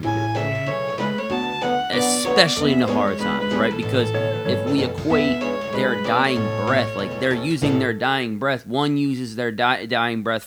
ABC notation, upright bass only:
X:1
M:4/4
L:1/8
Q:"Swing" 1/4=190
K:A
V:1 name="Upright bass" clef=bass
A,,,4 B,,,2 C,,2 | D,,4 C,,2 D,,2 | E,,4 C,,2 B,,,2 | A,,,4 G,,,2 F,,,2 |
E,,4 B,,,4 | A,,,4 E,,,4 | A,,, z6 z |]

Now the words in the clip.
we do. Mm-hmm. especially in the hard times, right? Because if we equate their dying breath, like they're using their dying breath, one uses their di- dying breath